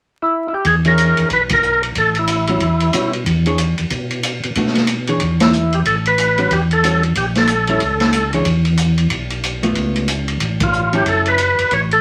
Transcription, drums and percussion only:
0.65 kick, ride
0.85 ride
0.98 hi-hat pedal, ride
1.17 ride
1.30 kick, ride
1.49 kick, ride
1.62 hi-hat pedal
1.83 ride
1.95 kick, ride
2.15 ride
2.27 hi-hat pedal, ride
2.47 ride
2.60 kick, ride
2.80 ride
2.93 hi-hat pedal, ride
3.13 ride
3.26 kick, ride
3.46 ride
3.58 hi-hat pedal, ride
3.78 ride
3.90 kick, ride
4.10 ride
4.23 hi-hat pedal, ride
4.43 ride
4.55 kick, ride
4.67 snare
4.75 snare, ride
4.87 hi-hat pedal, ride
5.07 ride
5.20 kick, ride
5.40 snare, ride
5.53 hi-hat pedal
5.73 ride
5.85 kick, ride
6.05 ride
6.18 hi-hat pedal, ride
6.38 ride
6.51 kick, ride
6.71 ride
6.84 hi-hat pedal, ride
7.03 ride
7.15 kick, ride
7.35 snare, ride
7.47 hi-hat pedal, ride
7.67 ride
7.80 kick, ride
8.00 snare, ride
8.13 hi-hat pedal, ride
8.33 ride
8.45 kick, ride
8.65 ride
8.77 hi-hat pedal, ride
8.98 ride
9.10 kick, ride
9.30 ride
9.43 hi-hat pedal, ride
9.63 ride
9.75 kick, ride
9.96 ride
10.08 hi-hat pedal, ride
10.28 ride
10.40 kick, ride
10.60 kick, ride
10.73 hi-hat pedal
10.93 ride
11.06 kick, ride
11.26 ride
11.38 hi-hat pedal, ride
11.59 ride
11.71 kick, ride
11.91 ride

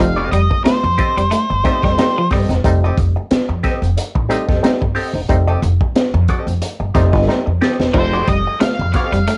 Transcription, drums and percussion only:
0.00 closed hi-hat
0.33 closed hi-hat
0.51 kick
0.65 snare, closed hi-hat
0.98 kick, closed hi-hat
1.18 closed hi-hat
1.32 closed hi-hat
1.65 kick, snare, closed hi-hat
1.83 kick, snare
1.98 snare, closed hi-hat
2.31 kick, snare, open hi-hat
2.50 snare, closed hi-hat
2.64 kick, closed hi-hat
2.98 kick, closed hi-hat
3.31 snare, closed hi-hat
3.64 kick, snare, closed hi-hat
3.83 closed hi-hat
3.98 closed hi-hat
4.15 kick
4.30 closed hi-hat
4.49 kick, snare
4.64 snare, closed hi-hat
4.82 kick
4.96 open hi-hat
5.29 kick, closed hi-hat
5.63 closed hi-hat
5.81 kick
5.96 snare, closed hi-hat
6.28 kick, closed hi-hat
6.48 closed hi-hat
6.62 closed hi-hat
6.95 kick, snare, closed hi-hat
7.13 kick, snare
7.29 snare
7.62 snare
7.80 snare
7.94 kick, crash
8.27 kick, closed hi-hat
8.61 snare, closed hi-hat
8.93 kick, snare, closed hi-hat
9.14 closed hi-hat
9.27 closed hi-hat

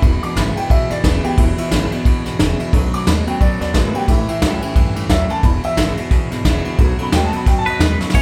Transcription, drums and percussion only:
0.02 kick, ride
0.23 ride
0.36 snare, ride
0.57 ride
0.70 kick, ride
0.90 snare, ride
1.04 kick, snare, ride
1.24 ride
1.38 kick, ride
1.58 ride
1.71 snare, ride
1.92 ride
2.05 kick, ride
2.25 snare, ride
2.39 snare, ride
2.60 ride
2.73 kick, ride
2.93 ride
3.07 snare, ride
3.27 ride
3.41 kick, ride
3.61 snare, ride
3.74 kick, snare, ride
3.94 ride
4.08 kick, ride
4.28 ride
4.42 snare, ride
4.62 ride
4.76 kick, ride
4.96 ride
5.09 kick, snare, ride
5.30 ride
5.43 kick, ride
5.63 ride
5.77 snare, ride
5.97 ride
6.11 kick, snare, ride
6.31 snare, ride
6.45 kick, snare, ride
6.65 ride
6.78 kick, ride
6.99 ride
7.12 snare, ride
7.33 ride
7.46 kick, snare, ride
7.66 ride
7.80 snare, ride
8.01 snare
8.10 snare
8.14 kick, crash

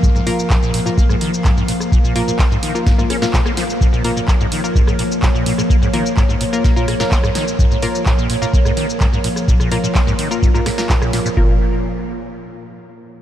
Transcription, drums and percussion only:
0.03 kick, shaker
0.16 shaker
0.27 open hi-hat
0.39 shaker
0.50 kick, clap, shaker
0.63 shaker
0.74 open hi-hat
0.87 shaker
0.97 kick, shaker
1.09 cross-stick, shaker
1.21 open hi-hat
1.34 shaker
1.45 kick, clap, shaker
1.57 shaker
1.68 open hi-hat
1.80 cross-stick, shaker
1.92 kick, shaker
2.05 shaker
2.16 open hi-hat
2.28 shaker
2.39 kick, clap, shaker
2.52 shaker
2.63 open hi-hat
2.75 shaker
2.86 kick, snare, shaker
2.99 shaker
3.10 cross-stick, open hi-hat
3.22 snare, shaker
3.33 kick, clap, shaker
3.46 cross-stick, shaker
3.57 snare, open hi-hat
3.70 shaker
3.81 kick, shaker
3.94 shaker
4.04 open hi-hat
4.17 shaker
4.28 kick, clap, shaker
4.41 shaker
4.52 open hi-hat
4.64 shaker
4.75 kick, shaker
4.87 cross-stick, shaker
4.99 open hi-hat
5.12 shaker
5.22 kick, clap, shaker
5.35 shaker
5.46 open hi-hat
5.58 cross-stick, shaker
5.70 kick, shaker
5.83 shaker
5.94 open hi-hat
6.06 shaker
6.17 kick, clap, shaker
6.30 shaker
6.41 open hi-hat
6.53 shaker
6.64 kick, snare, shaker
6.77 shaker
6.88 cross-stick, open hi-hat
7.00 snare, shaker
7.11 kick, clap, shaker
7.24 cross-stick, shaker
7.35 snare, open hi-hat
7.48 shaker
7.59 kick, shaker
7.72 shaker
7.82 open hi-hat
7.95 shaker
8.06 kick, clap, shaker
8.19 shaker
8.30 open hi-hat
8.42 shaker
8.53 kick, shaker
8.65 cross-stick, shaker
8.77 open hi-hat
8.90 shaker
9.00 kick, clap, shaker
9.13 shaker
9.24 open hi-hat
9.36 cross-stick, shaker
9.48 kick, shaker
9.60 cross-stick, shaker
9.71 open hi-hat
9.84 shaker
9.95 kick, clap, shaker
10.08 shaker
10.19 open hi-hat
10.31 shaker
10.42 kick, shaker
10.55 shaker
10.66 cross-stick, snare, open hi-hat
10.78 snare, shaker
10.89 kick, clap, shaker
11.02 cross-stick, shaker
11.13 snare, open hi-hat
11.26 shaker
11.37 kick

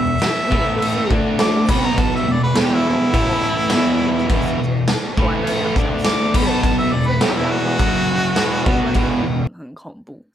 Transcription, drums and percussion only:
0.22 snare, crash
0.52 kick
0.82 crash
1.11 kick
1.39 snare, crash
1.69 kick, crash
1.98 kick, crash
2.56 snare, crash
3.14 kick, crash
3.70 snare, crash
4.29 kick, crash
4.88 snare, crash
5.17 kick
5.47 crash
5.76 kick
6.05 snare, crash
6.34 kick, crash
6.63 kick, crash
7.21 snare, crash
7.79 kick, crash
8.36 snare, crash
8.66 kick
8.94 kick, crash

